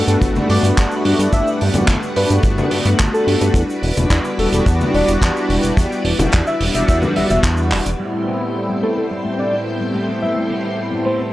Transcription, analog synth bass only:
0.08 G2
0.21 G1
0.50 G2
0.63 G2
0.78 G1
1.05 G2
1.19 G2
1.33 G1
1.62 G2
1.75 G2
1.88 G1
2.16 G2
2.30 G2
2.44 G1
2.72 G2
2.85 G2
3.00 G1
3.27 G2
3.41 G2
3.54 E2
3.83 E1
3.97 E1
4.10 E2
4.38 E1
4.52 E1
4.66 E2
4.94 E1
5.08 E1
5.22 E2
5.49 E1
5.64 E1
5.77 E2
6.05 E1
6.19 E1
6.34 E2
6.61 E1
6.75 E1
6.89 E2
7.17 E1
7.30 E1
7.43 E2
7.72 E1
7.86 E1

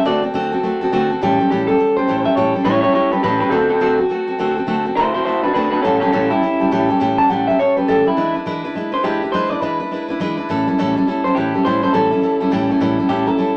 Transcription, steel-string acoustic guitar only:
0.05 D3 A3 C4 F#4 A4
0.22 C4 F#4 A4
0.34 D3 A3 C4 F#4 A4
0.52 C4 F#4 A4
0.63 A3 C4 F#4 A4
0.81 C4 F#4 A4
0.92 D3 A3 C4 F#4 A4
1.10 C4 F#4 A4
1.21 A2 E3 G3 C#4 G4 A4
1.39 G3 C#4 G4 A4
1.50 A2 E3 G3 C#4 G4 A4
1.68 G3 C#4 G4 A4
1.78 G3 C#4 G4 A4
1.97 G3 C#4 G4 A4
2.08 A2 E3 G3 C#4 G4 A4
2.24 G3 C#4 G4 A4
2.36 A2 E3 G3 C#4 G4 A4
2.54 G3 C#4 G4 A4
2.64 A2 E3 G3 C#4 G4 A4
2.83 G3 C#4 G4 A4
2.94 G3 C#4 G4 A4
3.11 G3 C#4 G4 A4
3.23 A2 E3 G3 C#4 G4 A4
3.40 G3 C#4 G4 A4
3.51 D3 A3 C4 F#4 A4
3.69 C4 F#4 A4
3.80 D3 A3 C4 F#4 A4
3.98 C4 F#4 A4
4.09 A3 C4 F#4 A4
4.27 C4 F#4 A4
4.39 D3 A3 C4 F#4 A4
4.57 C4 F#4 A4
4.67 D3 A3 C4 F#4 A4
4.85 C4 F#4 A4
4.97 D3 A3 C4 F#4 A4
5.14 C4 F#4 A4
5.26 A3 C4 F#4 A4
5.43 C4 F#4 A4
5.55 D3 A3 C4 F#4 A4
5.73 C4 F#4 A4
5.84 A2 E3 G3 C#4 G4 A4
6.02 G3 C#4 G4 A4
6.13 A2 E3 G3 C#4 G4 A4
6.30 G3 C#4 G4 A4
6.42 G3 C#4 G4 A4
6.60 G3 C#4 G4 A4
6.71 A2 E3 G3 C#4 G4 A4
6.89 G3 C#4 G4 A4
7.00 A2 E3 G3 C#4 G4 A4
7.18 G3 C#4 G4 A4
7.29 A2 E3 G3 C#4 G4 A4
7.48 G3 C#4 G4 A4
7.59 G3 C#4 G4 A4
7.77 G3 C#4 G4 A4
7.88 A2 E3 G3 C#4 G4 A4
8.05 G3 C#4 G4 A4
8.17 E3 G#3 D4 E4 B4
8.34 D4 E4 B4
8.46 E3 G#3 D4 E4 B4
8.64 D4 E4 B4
8.75 G#3 D4 E4 B4
8.92 D4 E4 B4
9.03 E3 G#3 D4 E4 B4
9.22 D4 B4
9.33 E3 G#3 D4 E4 B4
9.50 D4 E4 B4
9.62 E3 G#3 D4 E4 B4
9.80 D4 E4 B4
9.91 G#3 D4 E4 B4
10.08 D4 E4 B4
10.20 E3 G#3 D4 E4 B4
10.37 D4 E4 B4
10.49 A2 E3 G3 C#4 E4 A4
10.67 G3 C#4 E4 A4
10.78 A2 E3 G3 C#4 E4 A4
10.96 G3 C#4 E4 A4
11.07 G3 C#4 E4 A4
11.25 G3 C#4 E4 A4
11.36 A2 E3 G3 C#4 E4 A4
11.54 G3 C#4 E4 A4
11.65 A2 E3 G3 C#4 E4 A4
11.83 G3 C#4 E4 A4
11.93 A2 E3 G3 C#4 E4 A4
12.11 G3 C#4 E4 A4
12.22 G3 C#4 E4 A4
12.40 G3 C#4 E4 A4
12.51 A2 E3 G3 C#4 E4 A4
12.70 G3 C#4 E4 A4
12.80 A2 E3 G3 C#4 E4 A4
12.98 G3 C#4 E4 A4
13.08 A2 E3 G3 C#4 E4 A4
13.26 G3 C#4 E4 A4
13.38 G3 C#4 E4 A4

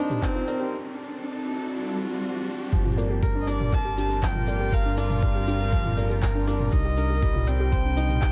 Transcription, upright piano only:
Already playing: G3 C4 D#4 A#4 C5
0.23 D#4
0.48 A#4
2.73 F3
2.98 A#3
3.23 A#4
3.47 D4
3.73 D4
3.98 G4
4.23 F3
4.47 A#3
4.73 A#4
4.98 D4
5.22 D4
5.48 G4
5.73 F3
5.98 A#3
6.23 A#4
6.47 D4
6.73 D#4
6.98 A#4
7.23 G3
7.48 C4
7.72 C5
7.97 D#4
8.22 D#4

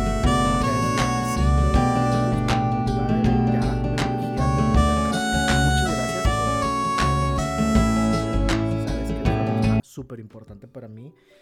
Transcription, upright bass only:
Already playing: G1
0.23 F#1
0.61 A1
0.98 B1
1.36 C#2
1.74 B1
2.32 G1
2.49 A1
2.86 A1
3.24 B1
3.62 A1
4.00 B1
4.37 C#2
4.74 D2
5.32 D2
5.50 C#2
5.88 B1
6.25 A1
6.62 B1
7.00 C#2
7.37 D2
7.75 A1
8.33 G1
8.50 A1
8.88 A1
9.25 B1
9.63 A1

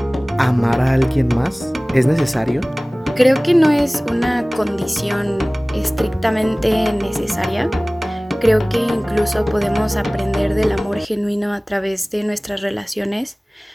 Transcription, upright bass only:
Already playing: C#2
0.28 G#1
0.72 C2
1.45 F2
1.74 C2
1.89 A#1
2.62 A#2
3.06 A#2
3.79 F2
4.09 F2
4.23 D#2
4.96 A#1
5.40 C2
6.13 F2
6.42 C2
6.57 A#1
7.29 F2
7.73 D#2
8.45 G#1
8.75 C2
8.88 C#2
9.61 C#2
10.04 C2
10.77 F2

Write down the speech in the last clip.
amar a alguien más? ¿Es necesario? Creo que no es una condición estrictamente necesaria. Creo que incluso podemos aprender del amor genuino a través de nuestras relaciones,